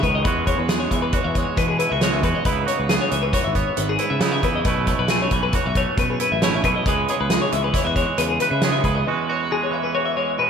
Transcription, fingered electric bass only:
0.03 C#2
0.25 E2
0.58 E2
0.92 E2
1.25 E2
1.58 E3
1.91 C#2
2.24 E2
2.46 C#2
2.79 C#2
3.12 C#2
3.46 G#1
3.78 G#1
4.11 C#3
4.43 E2
4.65 B1
4.99 B1
5.31 B1
5.65 B1
5.98 B2
6.32 A1
6.64 B1
6.86 C#2
7.20 C#2
7.53 C#2
7.85 E2
8.18 E2
8.51 C#3
8.84 C#2

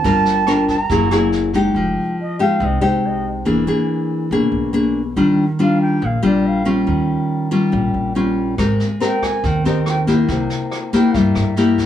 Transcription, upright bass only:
0.04 G1
0.90 F#1
1.74 F1
2.60 C2
2.82 C2
3.46 E1
4.31 B1
4.52 B1
5.16 D#2
6.02 A#1
6.24 A#1
6.87 D#2
7.73 A#1
7.94 A#1
8.59 G#1
9.44 D#2
9.65 D#2
10.29 C2
11.14 G2
11.36 G2

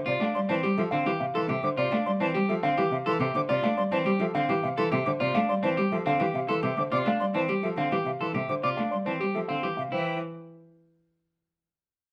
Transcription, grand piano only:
Already playing: C5
0.08 D5
0.22 F5
0.36 D5
0.50 C5
0.63 G4
0.77 A4
0.91 F5
1.06 G4
1.20 F5
1.35 A4
1.50 E5
1.64 C5
1.78 D5
1.93 F5
2.07 D5
2.20 C5
2.34 G4
2.49 A4
2.63 F5
2.78 G4
2.92 F5
3.07 A4
3.22 E5
3.35 C5
3.49 D5
3.64 F5
3.78 D5
3.93 C5
4.06 G4
4.21 A4
4.35 F5
4.50 G4
4.64 F5
4.78 A4
4.92 E5
5.07 C5
5.21 D5
5.35 F5
5.49 D5
5.64 C5
5.78 G4
5.92 A4
6.07 F5
6.22 G4
6.36 F5
6.50 A4
6.64 E5
6.79 C5
6.93 D5
7.08 F5
7.21 D5
7.36 C5
7.49 G4
7.64 A4
7.78 F5
7.92 G4
8.06 F5
8.21 A4
8.36 E5
8.49 C5
8.63 D5
8.77 F5
8.91 D5
9.05 C5
9.20 G4
9.35 A4
9.48 F5
9.62 G4
9.77 F5
9.92 C5

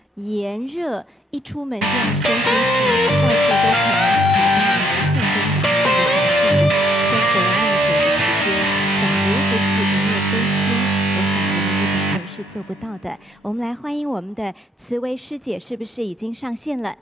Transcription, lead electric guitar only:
2.26 D5
2.47 C5
2.92 A#4
3.09 D5
3.51 G5
3.73 F5
3.94 G5
5.65 D5
5.86 C5
6.07 D5

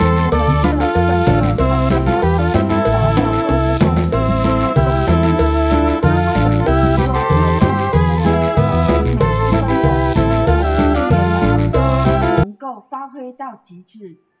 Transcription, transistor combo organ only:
Already playing: A4 C5
0.32 A4 D5
0.64 F4 B4
0.80 F4 A4
1.59 C4 E4
1.91 E4 G4
2.07 F4 A4
2.23 G4 B4
2.38 F4 A4
2.54 E4 G4
2.70 E4 A4
4.13 C4 E4
4.76 E4 G4
5.07 E4 A4
6.03 F4 A4
6.60 A4
6.66 E4 G4
6.97 G4 B4
7.14 A4 C5
7.61 G4 C5
7.93 G#4 B4
8.18 A4
8.25 E4 G#4
8.55 B3 E4
9.20 A4 C5
9.52 E4 A4
9.68 G4 B4
10.16 E4 A4
10.46 F4 A4
10.62 E4 G4
10.94 D4 F4
11.11 F4 A4
11.73 C4 E4
12.05 E4 G4
12.21 F4 A4

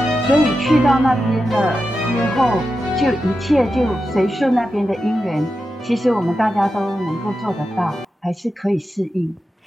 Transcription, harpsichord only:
Already playing: A2 F#4 A4
0.20 B3 E4 G4
0.25 G2
0.66 B2
1.08 A2
1.46 C4 F#4
1.50 A2
1.88 A#3 E4 G4
1.93 A#2
2.33 A3 D#4 F#4
2.38 B2
2.77 E2 B3 E4
3.23 F#2
3.66 D2
4.05 E2 B3 E4
4.52 F#2
4.95 A2
5.35 G2 B3 E4
5.80 B2
6.23 A2
6.61 B3 D4 G4
6.66 G2
7.08 B2
7.50 A2
7.89 B3 D4 G4
7.93 B2

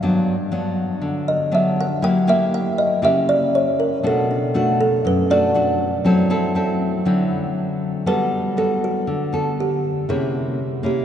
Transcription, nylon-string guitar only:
0.02 G2 F#3 B3 D4
0.52 F#3 B3 D4
1.02 D3
1.51 F#3 B3 D4
2.02 F#3 A#3 E4 G4
2.27 A#3 E4 G4
3.02 C#3 A#3 E4 G4
4.03 B2 A3 D4 F#4
4.54 A3 D4 F#4
5.05 F#2
5.30 A3 D4 F#4
5.54 A3 D4 F#4
6.05 F#3 C4 E4 A4
6.30 C4 E4 A4
6.55 C4 E4 A4
7.05 D3 F#3 C4 E4
8.06 G3 B3 F#4 A4
8.57 B3 F#4 A4
9.07 D3
9.33 B3 A4
10.09 C3 A#3 C#4 E4
10.83 A#3 C#4 E4

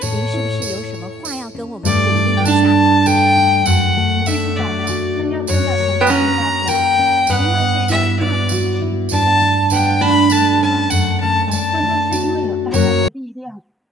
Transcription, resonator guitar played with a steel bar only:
1.86 G3
2.40 B3
2.48 D4
3.07 B3
3.67 A3
4.28 A3
4.59 F#3
5.49 F#3
6.01 B3
6.10 C#4
6.68 A#3
7.30 B3
7.91 G3
8.21 F#3
9.13 D4
9.72 B3
10.01 D4
10.31 D4
10.63 C#4
10.93 A3
11.22 C#4
11.54 D4
12.74 F#3

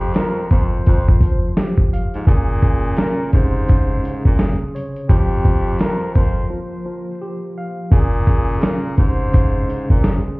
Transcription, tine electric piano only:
Already playing: F3
0.15 F3
0.51 A#3
0.86 F3
1.21 F3
1.57 G4
1.93 F5
2.26 C#3
2.64 C#3
2.97 C#3
3.34 C3
3.68 C#3
4.04 C#3
4.38 G#4
4.75 C#5
5.09 F3
5.45 F3
5.79 F3
6.16 A#3
6.50 F3
6.86 F3
7.22 G4
7.58 F5
7.91 C#3
8.28 C#3
8.62 C#3
8.99 C3
9.32 C#3
9.68 C#3
10.02 G#4

